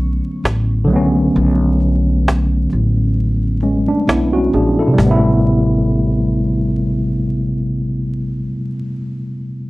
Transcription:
0, 0, Header, 1, 4, 480
1, 0, Start_track
1, 0, Tempo, 909091
1, 711, Time_signature, 4, 2, 24, 8
1, 5121, End_track
2, 0, Start_track
2, 0, Title_t, "Tine electric piano"
2, 0, Program_c, 0, 4
2, 0, Control_c, 0, 64, 127
2, 0, Note_on_c, 0, 50, 79
2, 0, Note_on_c, 0, 54, 69
2, 0, Note_on_c, 0, 57, 66
2, 0, Note_on_c, 0, 59, 74
2, 0, Note_on_c, 0, 61, 83
2, 436, Note_off_c, 0, 50, 0
2, 444, Note_off_c, 0, 54, 0
2, 446, Note_on_c, 0, 50, 73
2, 452, Note_off_c, 0, 57, 0
2, 460, Note_off_c, 0, 59, 0
2, 462, Note_on_c, 0, 54, 68
2, 477, Note_on_c, 0, 57, 67
2, 484, Note_off_c, 0, 61, 0
2, 492, Note_on_c, 0, 59, 67
2, 506, Note_on_c, 0, 61, 83
2, 1893, Note_off_c, 0, 57, 0
2, 1900, Note_off_c, 0, 59, 0
2, 1907, Note_off_c, 0, 61, 0
2, 1917, Note_on_c, 0, 61, 58
2, 1920, Note_on_c, 0, 56, 47
2, 2040, Note_off_c, 0, 61, 0
2, 2042, Note_off_c, 0, 56, 0
2, 2051, Note_on_c, 0, 62, 59
2, 2054, Note_on_c, 0, 57, 47
2, 2149, Note_off_c, 0, 62, 0
2, 2151, Note_off_c, 0, 57, 0
2, 2159, Note_on_c, 0, 64, 62
2, 2162, Note_on_c, 0, 59, 56
2, 2281, Note_off_c, 0, 64, 0
2, 2283, Note_off_c, 0, 59, 0
2, 2288, Note_on_c, 0, 66, 64
2, 2291, Note_on_c, 0, 61, 52
2, 2357, Note_off_c, 0, 50, 0
2, 2365, Note_off_c, 0, 54, 0
2, 2387, Note_off_c, 0, 66, 0
2, 2389, Note_off_c, 0, 61, 0
2, 2397, Note_on_c, 0, 68, 58
2, 2399, Note_on_c, 0, 62, 53
2, 2520, Note_off_c, 0, 68, 0
2, 2521, Note_off_c, 0, 62, 0
2, 2529, Note_on_c, 0, 69, 56
2, 2534, Note_on_c, 0, 64, 47
2, 2573, Note_on_c, 0, 48, 73
2, 2604, Note_on_c, 0, 55, 69
2, 2635, Note_on_c, 0, 57, 67
2, 2636, Control_c, 0, 64, 0
2, 2664, Note_on_c, 0, 59, 66
2, 2690, Note_off_c, 0, 64, 0
2, 2697, Note_on_c, 0, 64, 84
2, 2742, Control_c, 0, 64, 127
2, 2754, Note_off_c, 0, 69, 0
2, 4411, Note_off_c, 0, 48, 0
2, 4443, Note_off_c, 0, 55, 0
2, 4473, Note_off_c, 0, 57, 0
2, 4502, Note_off_c, 0, 59, 0
2, 4535, Note_off_c, 0, 64, 0
2, 5121, End_track
3, 0, Start_track
3, 0, Title_t, "Upright bass"
3, 0, Program_c, 1, 32
3, 0, Note_on_c, 1, 35, 81
3, 101, Note_off_c, 1, 35, 0
3, 232, Note_on_c, 1, 33, 77
3, 476, Note_off_c, 1, 33, 0
3, 476, Note_on_c, 1, 36, 73
3, 694, Note_off_c, 1, 36, 0
3, 717, Note_on_c, 1, 35, 98
3, 1413, Note_off_c, 1, 35, 0
3, 1439, Note_on_c, 1, 33, 73
3, 2027, Note_off_c, 1, 33, 0
3, 2152, Note_on_c, 1, 35, 78
3, 2372, Note_off_c, 1, 35, 0
3, 2393, Note_on_c, 1, 34, 79
3, 2612, Note_off_c, 1, 34, 0
3, 2632, Note_on_c, 1, 33, 79
3, 4470, Note_off_c, 1, 33, 0
3, 5121, End_track
4, 0, Start_track
4, 0, Title_t, "Cajon"
4, 239, Note_on_c, 9, 38, 103
4, 292, Note_off_c, 9, 38, 0
4, 470, Note_on_c, 9, 38, 26
4, 523, Note_off_c, 9, 38, 0
4, 951, Note_on_c, 9, 38, 30
4, 1004, Note_off_c, 9, 38, 0
4, 1205, Note_on_c, 9, 38, 100
4, 1258, Note_off_c, 9, 38, 0
4, 1424, Note_on_c, 9, 38, 31
4, 1477, Note_off_c, 9, 38, 0
4, 1905, Note_on_c, 9, 38, 32
4, 1958, Note_off_c, 9, 38, 0
4, 2160, Note_on_c, 9, 38, 97
4, 2213, Note_off_c, 9, 38, 0
4, 2389, Note_on_c, 9, 38, 25
4, 2442, Note_off_c, 9, 38, 0
4, 2630, Note_on_c, 9, 36, 96
4, 2683, Note_off_c, 9, 36, 0
4, 5121, End_track
0, 0, End_of_file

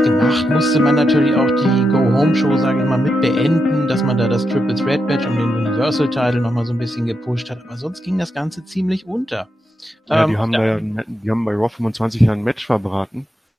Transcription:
0, 0, Header, 1, 2, 480
1, 0, Start_track
1, 0, Tempo, 571429
1, 1386, Time_signature, 4, 2, 24, 8
1, 11080, End_track
2, 0, Start_track
2, 0, Title_t, "Clean electric guitar"
2, 0, Program_c, 0, 27
2, 0, Note_on_c, 0, 59, 55
2, 0, Note_on_c, 0, 63, 51
2, 173, Note_off_c, 0, 59, 0
2, 183, Note_on_c, 0, 59, 54
2, 423, Note_off_c, 0, 63, 0
2, 426, Note_on_c, 0, 63, 51
2, 656, Note_off_c, 0, 59, 0
2, 666, Note_on_c, 0, 59, 59
2, 901, Note_off_c, 0, 63, 0
2, 904, Note_on_c, 0, 63, 55
2, 1133, Note_off_c, 0, 59, 0
2, 1143, Note_on_c, 0, 59, 59
2, 1385, Note_on_c, 0, 55, 72
2, 1432, Note_off_c, 0, 59, 0
2, 1622, Note_on_c, 0, 60, 54
2, 1859, Note_off_c, 0, 63, 0
2, 1862, Note_on_c, 0, 63, 53
2, 2092, Note_off_c, 0, 60, 0
2, 2102, Note_on_c, 0, 60, 59
2, 2342, Note_off_c, 0, 63, 0
2, 2346, Note_on_c, 0, 63, 51
2, 2577, Note_off_c, 0, 60, 0
2, 2587, Note_on_c, 0, 60, 57
2, 2825, Note_off_c, 0, 63, 0
2, 2828, Note_on_c, 0, 63, 47
2, 3058, Note_off_c, 0, 60, 0
2, 3068, Note_on_c, 0, 60, 57
2, 3297, Note_off_c, 0, 55, 0
2, 3307, Note_on_c, 0, 55, 69
2, 3537, Note_off_c, 0, 60, 0
2, 3547, Note_on_c, 0, 60, 49
2, 3781, Note_off_c, 0, 63, 0
2, 3785, Note_on_c, 0, 63, 54
2, 4020, Note_off_c, 0, 60, 0
2, 4030, Note_on_c, 0, 60, 50
2, 4265, Note_off_c, 0, 63, 0
2, 4268, Note_on_c, 0, 61, 50
2, 4392, Note_off_c, 0, 61, 0
2, 4392, Note_on_c, 0, 63, 43
2, 4496, Note_off_c, 0, 60, 0
2, 4506, Note_on_c, 0, 60, 54
2, 4739, Note_off_c, 0, 63, 0
2, 4749, Note_on_c, 0, 63, 50
2, 4980, Note_off_c, 0, 60, 0
2, 4990, Note_on_c, 0, 60, 56
2, 5226, Note_off_c, 0, 60, 0
2, 5227, Note_off_c, 0, 55, 0
2, 5229, Note_on_c, 0, 59, 70
2, 5461, Note_off_c, 0, 59, 0
2, 5471, Note_on_c, 0, 59, 50
2, 5704, Note_off_c, 0, 63, 0
2, 5707, Note_on_c, 0, 63, 55
2, 5939, Note_off_c, 0, 59, 0
2, 5949, Note_on_c, 0, 59, 55
2, 6185, Note_off_c, 0, 63, 0
2, 6188, Note_on_c, 0, 63, 50
2, 6414, Note_off_c, 0, 59, 0
2, 6424, Note_on_c, 0, 59, 51
2, 6660, Note_off_c, 0, 63, 0
2, 6663, Note_on_c, 0, 63, 48
2, 6898, Note_off_c, 0, 59, 0
2, 6908, Note_on_c, 0, 59, 54
2, 7145, Note_on_c, 0, 55, 68
2, 7195, Note_off_c, 0, 59, 0
2, 7383, Note_on_c, 0, 60, 46
2, 7618, Note_off_c, 0, 63, 0
2, 7621, Note_on_c, 0, 63, 50
2, 7858, Note_off_c, 0, 60, 0
2, 7862, Note_on_c, 0, 60, 51
2, 8100, Note_off_c, 0, 63, 0
2, 8103, Note_on_c, 0, 63, 44
2, 8337, Note_off_c, 0, 60, 0
2, 8340, Note_on_c, 0, 60, 48
2, 8580, Note_off_c, 0, 63, 0
2, 8583, Note_on_c, 0, 63, 43
2, 8820, Note_off_c, 0, 60, 0
2, 8823, Note_on_c, 0, 60, 55
2, 9532, Note_off_c, 0, 55, 0
2, 9532, Note_off_c, 0, 60, 0
2, 9532, Note_off_c, 0, 63, 0
2, 11080, End_track
0, 0, End_of_file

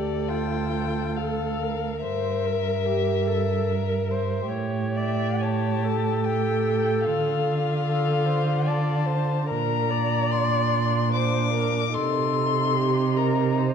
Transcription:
0, 0, Header, 1, 5, 480
1, 0, Start_track
1, 0, Tempo, 907716
1, 624, Tempo, 836820
1, 1117, Time_signature, 3, 2, 24, 8
1, 2544, Tempo, 894188
1, 3024, Tempo, 816327
1, 7918, End_track
2, 0, Start_track
2, 0, Title_t, "Violin"
2, 0, Program_c, 0, 40
2, 0, Note_on_c, 0, 74, 44
2, 148, Note_on_c, 0, 79, 52
2, 156, Note_off_c, 0, 74, 0
2, 618, Note_on_c, 0, 77, 43
2, 626, Note_off_c, 0, 79, 0
2, 1107, Note_off_c, 0, 77, 0
2, 1111, Note_on_c, 0, 76, 58
2, 2518, Note_off_c, 0, 76, 0
2, 2781, Note_on_c, 0, 76, 49
2, 3021, Note_on_c, 0, 81, 57
2, 3030, Note_off_c, 0, 76, 0
2, 3507, Note_on_c, 0, 79, 56
2, 3516, Note_off_c, 0, 81, 0
2, 3976, Note_off_c, 0, 79, 0
2, 3979, Note_on_c, 0, 77, 65
2, 4940, Note_on_c, 0, 81, 59
2, 4949, Note_off_c, 0, 77, 0
2, 5415, Note_off_c, 0, 81, 0
2, 5418, Note_on_c, 0, 82, 69
2, 5901, Note_on_c, 0, 84, 67
2, 5910, Note_off_c, 0, 82, 0
2, 6385, Note_off_c, 0, 84, 0
2, 6391, Note_on_c, 0, 86, 61
2, 6859, Note_on_c, 0, 84, 75
2, 6868, Note_off_c, 0, 86, 0
2, 7578, Note_on_c, 0, 82, 59
2, 7587, Note_off_c, 0, 84, 0
2, 7824, Note_off_c, 0, 82, 0
2, 7918, End_track
3, 0, Start_track
3, 0, Title_t, "Viola"
3, 0, Program_c, 1, 41
3, 0, Note_on_c, 1, 67, 43
3, 150, Note_on_c, 1, 65, 33
3, 158, Note_off_c, 1, 67, 0
3, 620, Note_on_c, 1, 69, 39
3, 628, Note_off_c, 1, 65, 0
3, 868, Note_on_c, 1, 70, 39
3, 876, Note_off_c, 1, 69, 0
3, 1114, Note_off_c, 1, 70, 0
3, 1117, Note_on_c, 1, 72, 37
3, 1358, Note_on_c, 1, 70, 39
3, 1366, Note_off_c, 1, 72, 0
3, 1589, Note_on_c, 1, 67, 42
3, 1598, Note_off_c, 1, 70, 0
3, 1829, Note_on_c, 1, 69, 38
3, 1838, Note_off_c, 1, 67, 0
3, 2068, Note_on_c, 1, 70, 44
3, 2076, Note_off_c, 1, 69, 0
3, 2304, Note_on_c, 1, 72, 41
3, 2312, Note_off_c, 1, 70, 0
3, 2534, Note_off_c, 1, 72, 0
3, 2537, Note_on_c, 1, 73, 40
3, 2780, Note_on_c, 1, 74, 47
3, 2788, Note_off_c, 1, 73, 0
3, 3020, Note_on_c, 1, 73, 45
3, 3028, Note_off_c, 1, 74, 0
3, 3274, Note_on_c, 1, 69, 51
3, 3283, Note_off_c, 1, 73, 0
3, 4456, Note_off_c, 1, 69, 0
3, 4460, Note_on_c, 1, 69, 46
3, 4690, Note_on_c, 1, 72, 48
3, 4699, Note_off_c, 1, 69, 0
3, 4931, Note_on_c, 1, 74, 45
3, 4939, Note_off_c, 1, 72, 0
3, 5169, Note_on_c, 1, 72, 46
3, 5177, Note_off_c, 1, 74, 0
3, 5413, Note_off_c, 1, 72, 0
3, 5417, Note_on_c, 1, 70, 48
3, 5659, Note_on_c, 1, 74, 58
3, 5667, Note_off_c, 1, 70, 0
3, 6376, Note_off_c, 1, 74, 0
3, 6380, Note_on_c, 1, 72, 52
3, 6614, Note_off_c, 1, 72, 0
3, 6618, Note_on_c, 1, 70, 51
3, 6853, Note_off_c, 1, 70, 0
3, 6864, Note_on_c, 1, 69, 45
3, 7342, Note_on_c, 1, 67, 51
3, 7350, Note_off_c, 1, 69, 0
3, 7583, Note_on_c, 1, 70, 45
3, 7591, Note_off_c, 1, 67, 0
3, 7826, Note_on_c, 1, 72, 50
3, 7835, Note_off_c, 1, 70, 0
3, 7918, Note_off_c, 1, 72, 0
3, 7918, End_track
4, 0, Start_track
4, 0, Title_t, "Violin"
4, 0, Program_c, 2, 40
4, 0, Note_on_c, 2, 69, 37
4, 1098, Note_off_c, 2, 69, 0
4, 1118, Note_on_c, 2, 70, 40
4, 2522, Note_off_c, 2, 70, 0
4, 2534, Note_on_c, 2, 67, 40
4, 3978, Note_on_c, 2, 65, 45
4, 3986, Note_off_c, 2, 67, 0
4, 5411, Note_off_c, 2, 65, 0
4, 5415, Note_on_c, 2, 62, 47
4, 6835, Note_off_c, 2, 62, 0
4, 6866, Note_on_c, 2, 63, 45
4, 7918, Note_off_c, 2, 63, 0
4, 7918, End_track
5, 0, Start_track
5, 0, Title_t, "Cello"
5, 0, Program_c, 3, 42
5, 0, Note_on_c, 3, 38, 37
5, 1112, Note_on_c, 3, 43, 43
5, 1121, Note_off_c, 3, 38, 0
5, 2542, Note_off_c, 3, 43, 0
5, 2544, Note_on_c, 3, 45, 40
5, 3980, Note_on_c, 3, 50, 48
5, 3989, Note_off_c, 3, 45, 0
5, 5423, Note_on_c, 3, 46, 49
5, 5432, Note_off_c, 3, 50, 0
5, 6866, Note_on_c, 3, 48, 50
5, 6875, Note_off_c, 3, 46, 0
5, 7918, Note_off_c, 3, 48, 0
5, 7918, End_track
0, 0, End_of_file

